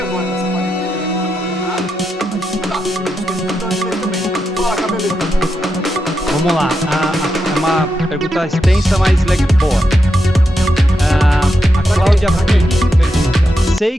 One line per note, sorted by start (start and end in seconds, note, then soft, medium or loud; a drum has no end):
0.00 1.77 F#3 medium
0.00 3.06 E4 medium
0.00 1.77 F#4 medium
0.00 2.35 B4 medium
0.00 7.78 F#5 medium
0.00 2.44 E6 medium
0.00 riser medium
1.78 1.87 F#3 medium
1.78 7.78 F#3 medium
1.78 7.78 F#4 medium
1.78 6.58 F#4 medium
1.78 kick loud
1.78 snare soft
1.78 closed hi-hat medium
1.78 riser medium
1.89 6.35 C#5 medium
1.89 closed hi-hat medium
1.89 high woodblock soft
1.99 2.03 F#3 medium
1.99 open hi-hat loud
2.10 closed hi-hat medium
2.21 2.30 G#3 medium
2.21 kick loud
2.21 snare medium
2.21 closed hi-hat medium
2.21 high woodblock medium
2.32 2.37 G#3 medium
2.32 closed hi-hat medium
2.42 open hi-hat loud
2.42 high woodblock soft
2.53 2.56 G#3 medium
2.53 closed hi-hat medium
2.64 2.70 F#3 medium
2.64 kick loud
2.64 snare medium
2.64 closed hi-hat medium
2.74 open hi-hat medium
2.74 high woodblock medium
2.85 2.91 F#4 medium
2.85 open hi-hat loud
2.96 closed hi-hat medium
2.96 high woodblock soft
3.07 3.15 F#4 loud
3.07 kick loud
3.07 snare medium
3.07 closed hi-hat medium
3.17 3.23 G#3 medium
3.17 closed hi-hat medium
3.28 open hi-hat loud
3.28 high woodblock medium
3.39 3.42 F#3 medium
3.39 closed hi-hat medium
3.49 3.58 F#3 medium
3.49 kick loud
3.49 snare medium
3.49 closed hi-hat medium
3.49 high woodblock soft
3.60 closed hi-hat medium
3.71 3.74 F#3 medium
3.71 open hi-hat loud
3.82 closed hi-hat soft
3.82 high woodblock medium
3.92 4.01 G#3 medium
3.92 kick loud
3.92 snare medium
3.92 closed hi-hat medium
4.03 4.09 G#3 medium
4.03 closed hi-hat medium
4.03 high woodblock soft
4.14 open hi-hat loud
4.24 4.28 G#3 medium
4.24 closed hi-hat medium
4.35 4.41 F#3 medium
4.35 kick loud
4.35 snare medium
4.35 closed hi-hat medium
4.35 high woodblock medium
4.46 closed hi-hat medium
4.57 4.62 F#4 medium
4.57 open hi-hat loud
4.57 high woodblock soft
4.67 open hi-hat medium
4.78 4.87 F#4 loud
4.78 kick loud
4.78 snare medium
4.78 closed hi-hat medium
4.89 4.95 G#3 medium
4.89 closed hi-hat medium
4.89 high woodblock medium
4.99 open hi-hat loud
5.10 5.14 F#3 medium
5.10 closed hi-hat medium
5.10 high woodblock soft
5.21 5.30 E3 medium
5.21 7.78 E4 medium
5.21 kick loud
5.21 snare medium
5.21 closed hi-hat medium
5.32 7.78 B4 medium
5.32 closed hi-hat soft
5.42 5.46 E3 medium
5.42 snare medium
5.42 open hi-hat loud
5.42 high woodblock medium
5.53 closed hi-hat soft
5.64 5.72 F#3 medium
5.64 kick loud
5.64 snare medium
5.64 closed hi-hat medium
5.64 high woodblock soft
5.71 5.80 F#3 medium
5.71 7.78 E6 medium
5.71 closed hi-hat medium
5.85 snare medium
5.85 open hi-hat loud
5.96 5.99 F#4 medium
5.96 closed hi-hat medium
5.96 high woodblock medium
6.07 6.12 E3 medium
6.07 kick loud
6.07 snare medium
6.07 closed hi-hat medium
6.17 open hi-hat medium
6.17 high woodblock soft
6.28 6.34 E4 medium
6.28 snare medium
6.28 open hi-hat loud
6.39 closed hi-hat medium
6.49 6.58 E4 loud
6.49 kick loud
6.49 snare medium
6.49 closed hi-hat medium
6.49 high woodblock medium
6.60 6.66 F#3 medium
6.60 closed hi-hat medium
6.71 snare medium
6.71 open hi-hat loud
6.71 high woodblock soft
6.82 6.85 E3 medium
6.82 closed hi-hat medium
6.92 7.01 E3 medium
6.92 kick loud
6.92 snare medium
6.92 closed hi-hat medium
7.03 snare medium
7.03 closed hi-hat soft
7.03 high woodblock medium
7.14 7.17 E3 medium
7.14 snare loud
7.14 open hi-hat loud
7.24 snare medium
7.24 closed hi-hat soft
7.24 high woodblock soft
7.35 7.44 F#3 medium
7.35 kick loud
7.35 snare loud
7.35 closed hi-hat medium
7.46 7.52 F#3 medium
7.46 snare medium
7.46 closed hi-hat medium
7.57 snare loud
7.57 open hi-hat loud
7.57 high woodblock medium
7.67 7.71 F#4 medium
7.67 snare medium
7.67 closed hi-hat medium
7.78 7.84 E3 medium
7.99 8.05 E3 medium
8.21 8.27 F#4 medium
8.32 8.37 E4 medium
8.42 high tom medium
8.53 8.59 E3 medium
8.53 mid tom medium
8.64 13.78 F#3 medium
8.64 8.72 F#3 medium
8.64 13.78 F#4 medium
8.64 12.85 F#4 medium
8.64 kick loud
8.64 closed hi-hat medium
8.64 crash loud
8.74 8.80 F#1 medium
8.74 closed hi-hat medium
8.74 high woodblock soft
8.85 8.91 F#1 loud
8.85 8.94 F#3 medium
8.85 open hi-hat loud
8.91 13.03 C#5 medium
8.96 9.02 F#1 medium
8.96 closed hi-hat medium
9.07 9.15 C#4 medium
9.07 kick loud
9.07 clap loud
9.07 closed hi-hat medium
9.07 high woodblock medium
9.17 9.23 F#1 medium
9.17 9.23 F#3 medium
9.17 closed hi-hat medium
9.28 9.34 F#1 loud
9.28 open hi-hat loud
9.28 high woodblock soft
9.39 9.45 F#1 medium
9.39 9.45 C#4 medium
9.39 closed hi-hat medium
9.49 9.58 F#3 medium
9.49 kick loud
9.49 closed hi-hat medium
9.60 9.66 F#1 medium
9.60 clap soft
9.60 open hi-hat medium
9.60 high woodblock medium
9.71 9.77 F#1 loud
9.71 9.80 F#3 medium
9.71 open hi-hat loud
9.82 9.88 E1 medium
9.82 closed hi-hat medium
9.82 high woodblock soft
9.92 10.01 F#3 medium
9.92 kick loud
9.92 clap loud
9.92 closed hi-hat medium
10.03 10.09 F#1 medium
10.03 10.09 F#3 medium
10.03 closed hi-hat medium
10.14 10.20 F#1 loud
10.14 open hi-hat loud
10.14 high woodblock medium
10.24 10.30 F#1 medium
10.24 10.30 F#4 medium
10.24 closed hi-hat medium
10.35 10.44 F#3 medium
10.35 kick loud
10.35 closed hi-hat medium
10.35 high woodblock soft
10.46 10.52 E1 medium
10.46 closed hi-hat medium
10.57 10.63 E1 loud
10.57 10.65 F#3 medium
10.57 open hi-hat loud
10.67 10.73 E1 medium
10.67 closed hi-hat medium
10.67 high woodblock medium
10.78 10.87 C#4 medium
10.78 kick loud
10.78 clap loud
10.78 closed hi-hat medium
10.89 10.95 F#1 medium
10.89 10.95 F#3 medium
10.89 closed hi-hat medium
10.89 high woodblock soft
10.99 11.05 F#1 loud
10.99 open hi-hat loud
11.10 11.16 F#1 loud
11.10 11.16 C#4 medium
11.10 closed hi-hat medium
11.21 11.30 F#3 medium
11.21 kick loud
11.21 closed hi-hat medium
11.21 high woodblock medium
11.32 11.38 F#1 medium
11.32 clap soft
11.32 closed hi-hat medium
11.42 11.48 F#1 loud
11.42 11.51 F#3 medium
11.42 open hi-hat loud
11.42 high woodblock soft
11.53 11.59 F#1 medium
11.53 closed hi-hat medium
11.64 11.72 F#3 medium
11.64 kick loud
11.64 clap loud
11.64 closed hi-hat medium
11.74 11.80 F#1 medium
11.74 11.80 F#3 medium
11.74 closed hi-hat medium
11.74 high woodblock medium
11.85 11.91 F#1 loud
11.85 open hi-hat loud
11.96 12.02 F#1 medium
11.96 12.02 F#4 medium
11.96 closed hi-hat medium
11.96 high woodblock soft
12.07 12.15 E3 medium
12.07 13.78 E4 medium
12.07 kick loud
12.07 closed hi-hat medium
12.17 12.23 E1 medium
12.17 closed hi-hat medium
12.28 12.34 E1 medium
12.28 12.37 E3 medium
12.28 13.78 B4 medium
12.28 open hi-hat loud
12.28 high woodblock medium
12.39 12.45 E1 loud
12.39 closed hi-hat medium
12.49 12.58 B3 medium
12.49 kick loud
12.49 clap loud
12.49 closed hi-hat medium
12.49 high woodblock soft
12.60 12.66 E1 medium
12.60 12.66 E3 medium
12.60 closed hi-hat medium
12.65 13.78 E6 medium
12.71 12.77 E1 loud
12.71 open hi-hat loud
12.82 12.88 E1 medium
12.82 12.87 B3 medium
12.82 closed hi-hat medium
12.82 high woodblock medium
12.92 13.01 E3 medium
12.92 kick loud
12.92 closed hi-hat medium
13.03 13.09 E1 medium
13.03 clap soft
13.03 open hi-hat medium
13.03 high woodblock soft
13.14 13.20 E1 loud
13.14 13.22 E3 medium
13.14 open hi-hat loud
13.24 13.30 B1 medium
13.24 closed hi-hat medium
13.35 13.44 E3 medium
13.35 kick loud
13.35 clap loud
13.35 closed hi-hat medium
13.35 high woodblock medium
13.46 13.52 E1 medium
13.46 13.52 E3 medium
13.46 closed hi-hat medium
13.57 13.63 E1 loud
13.57 open hi-hat loud
13.57 high woodblock soft
13.67 13.73 E1 medium
13.67 13.73 E4 medium
13.67 closed hi-hat medium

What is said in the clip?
agora, nessa quarentena, já que não tá fazendo nada, a estudar. Não esquece de estudar o inglês também. Fala, Cabeleto. Vamos lá. é uma pergunta extensa, mas boa. Uh, a pra Cláudia Pini pergunta: Sei